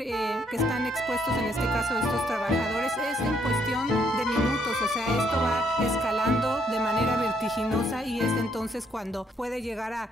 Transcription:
0.11 A4
0.47 B4
0.57 A1 C3 E3 B3 C4 E4 A4 B4 C5 A5
0.96 E5
1.05 B5
1.29 E1 B2 D3 B3 C4 D4 F4 A4 B4
1.52 B1 D4 F4 B4 A5
1.57 F5
2.01 F1 B2 D3 B3 D4 F4 B4 D5
2.48 E2 B2 E3 G#3 B3 E4 G#4 E5 G#5
2.97 C5
3.18 B1 E3 A3 B3 E4 G#4
3.25 C5
3.32 B4
3.42 A1 B3 E4 A4 B5
3.88 E1 E3 A3 B3 E4 A4 C6
4.26 B4
4.35 D2 D3 A3 D4 F4 A4 D6
4.72 C5
4.83 D5
5.06 A1 B2 D3 G#3 B3 D4 E4 F4 A4 F5
5.18 E5
5.29 E2 D4 E4 G#4 B5
5.78 B1 B2 D3 G#3 B3 D4 E4 G#4
6.18 B5
6.24 A1 E3 A3 C4 E4 A4 A5
6.97 E1 E3 A3 C4 E4 A4
7.70 E2 B2 D3 G#3 B3 D4 E4 G#4 G#5
8.19 A1 A2 E3 A3 C4 E4 A4 C5 C6

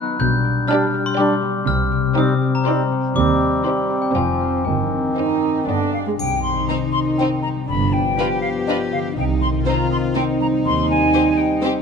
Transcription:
Already playing: D#3 F#3 B3 D#4 B4 F#6
0.19 B1 B2 G3 D4 G6
0.44 G4
0.68 G3 B3 D4 G4 D5 F6
0.94 G4
1.06 C6
1.17 G3 D4 G4 D5 D6
1.42 B3
1.66 C2 C3 C4 F6
1.92 G4
2.16 G3 C4 D#4 G4 C5 D#6
2.42 G4
2.55 A#5
2.66 G3 C4 D#4 G4 C5 C6
2.92 G3
3.15 D#2 D#3 G3 C4 D6
3.40 G4
3.64 G3 C4 D#4 G4 C5 C6
3.90 G4
4.02 G5
4.14 F1 F2 F3 C4 F4 C5 G#5
4.40 F4 C5
4.65 G1 G2 D#3 C4 G5
4.91 D#4
5.16 G3 D#4 C5
5.42 D#4
5.67 G1 G2 D3 B3 D4 D5 D#5
5.92 D4 D5 F5
6.07 G#3
6.18 C2 C3 D#3 C4 D#4 G5, triangle
6.43 C4 C6
6.68 C4 D#4 C5 A#5
6.92 D#4 C6
7.18 C4 D#4 C5 G5
7.42 G3 A#5
7.68 G1 G2 F3 B3 D4 B5
7.93 D4 G5
8.18 D4 F4 G4 B4
8.41 D5 F5
8.66 D4 F4 B4 D#5
8.92 D3 F5
9.16 C2 C3 D#3 C4 D#4 G5
9.41 C4 C6
9.65 C4 D#4 F4 C5 A#5
9.91 D#4 C6
10.15 C4 D#4 C5 G5
10.40 G3 A#5
10.64 D#2 D#3 G3 C6
10.89 D#4 G#5
11.14 C4 G4 C5
11.37 D#5 G5
11.62 C4 G4 C5

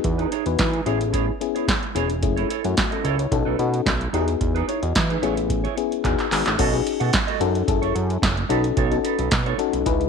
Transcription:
Already playing: B3 D#4 F#4 G#4
0.04 E2, muted clean electric guitar stroke, kick, closed hi-hat
0.18 D#4 G#4 B4, closed hi-hat
0.31 D#4 G#4 C#5, closed hi-hat
0.46 E2 B3 D#4 F#4 B4, muted clean electric guitar stroke, closed hi-hat
0.59 E3, kick, snare, clap, closed hi-hat
0.73 D#4 G#4 B4, closed hi-hat
0.86 A1 B3 C#4 E4 G#4 C#5, closed hi-hat
1.00 muted clean electric guitar stroke, closed hi-hat
1.13 E4 G#4 C#5, kick, closed hi-hat
1.27 muted clean electric guitar stroke
1.40 B3 C#4 E4 G#4, muted clean electric guitar stroke, closed hi-hat
1.55 E4 G#4 C#5, closed hi-hat
1.68 muted clean electric guitar stroke, kick, snare, clap, closed hi-hat
1.82 muted clean electric guitar stroke, closed hi-hat
1.95 E1 B3 C#4 E4 G#4 C#5, closed hi-hat
2.09 muted clean electric guitar stroke, closed hi-hat
2.22 F#1 A3 C#4 E4 G#4, muted clean electric guitar stroke, kick, closed hi-hat
2.36 E4 A4 C#5, closed hi-hat
2.49 E4 A4 C#5, closed hi-hat
2.64 F#2 A3 C#4 E4 F#4, muted clean electric guitar stroke, closed hi-hat
2.77 A3, muted clean electric guitar stroke, kick, snare, clap, closed hi-hat
2.91 C#4 E4 A4 D#5, closed hi-hat
3.04 C#2 E4 A4 C#5, closed hi-hat
3.18 E4 C#5, muted clean electric guitar stroke, closed hi-hat
3.31 B1 C#4 D#4 F#4 A4, muted clean electric guitar stroke, kick, closed hi-hat
3.45 B1 D#4 A4 B4
3.58 B2 C#4 D#4 F#4 A4, muted clean electric guitar stroke, closed hi-hat
3.73 muted clean electric guitar stroke, closed hi-hat
3.86 B1, muted clean electric guitar stroke, kick, snare, clap, closed hi-hat
4.00 muted clean electric guitar stroke, closed hi-hat
4.13 E2 B3 D#4 F#4 G4 G#4 B4, closed hi-hat
4.21 G#4
4.27 muted clean electric guitar stroke, closed hi-hat
4.40 E2, muted clean electric guitar stroke, kick, closed hi-hat
4.55 D#4 G#4 B4, closed hi-hat
4.68 D#4 E4 G#4 C#5, closed hi-hat
4.82 E2 F#4 D#5, muted clean electric guitar stroke, closed hi-hat
4.95 E3, kick, snare, clap, closed hi-hat
5.09 D#4 G#4 B4, closed hi-hat
5.22 A1 B3 C#4 E4 G#4 C#5, closed hi-hat
5.37 muted clean electric guitar stroke, closed hi-hat
5.49 muted clean electric guitar stroke, kick, closed hi-hat
5.64 E4 G#4 C#5, closed hi-hat
5.77 B3 C#4 E4 G#4, muted clean electric guitar stroke, closed hi-hat
5.91 muted clean electric guitar stroke, closed hi-hat
6.04 E1 B3 D#4 F#4 G#4, muted clean electric guitar stroke, kick, clap, closed hi-hat
6.18 muted clean electric guitar stroke, clap, closed hi-hat
6.31 G#1 B3 D#4 F#4 G#4, clap, open hi-hat
6.46 A1, muted clean electric guitar stroke, clap, closed hi-hat
6.58 B1 C#4 D#4 F#4 A4 D#5, kick, closed hi-hat, crash
6.73 C#4 D#4 F#4 G#4, muted clean electric guitar stroke, closed hi-hat
6.86 muted clean electric guitar stroke, closed hi-hat
7.00 B2 F#4 A4 F#5, closed hi-hat
7.13 muted clean electric guitar stroke, kick, snare, clap, closed hi-hat
7.27 F#4 A4 D#5, closed hi-hat
7.40 F#2 C#4 D#4 F#4 A4, muted clean electric guitar stroke, closed hi-hat
7.55 muted clean electric guitar stroke, closed hi-hat
7.68 F#1 C#4 E4 G#4 A4, muted clean electric guitar stroke, kick, closed hi-hat
7.82 F#1 E4 A4 C#5, closed hi-hat
7.95 F#2, muted clean electric guitar stroke, closed hi-hat
8.09 muted clean electric guitar stroke, closed hi-hat
8.22 F#1, kick, snare, clap, closed hi-hat
8.37 muted clean electric guitar stroke, closed hi-hat
8.49 B1 C#4 D#4 F#4 A4 B4, closed hi-hat
8.64 muted clean electric guitar stroke, closed hi-hat
8.77 B1 D#4 A4 C#5, kick, closed hi-hat
8.91 C#4 D#4 F#4 A4, closed hi-hat
9.04 D#4 A4 B4, closed hi-hat
9.18 B1 D#4 A4 B4, closed hi-hat
9.31 B2, muted clean electric guitar stroke, kick, snare, clap, closed hi-hat
9.46 D#4 A4 C#5, closed hi-hat
9.58 C#4 D#4 F#4 A4, muted clean electric guitar stroke, closed hi-hat
9.73 B1, muted clean electric guitar stroke, closed hi-hat
9.86 C#2 D#4 E4 G#4 B4, muted clean electric guitar stroke, kick, closed hi-hat
10.00 muted clean electric guitar stroke, closed hi-hat

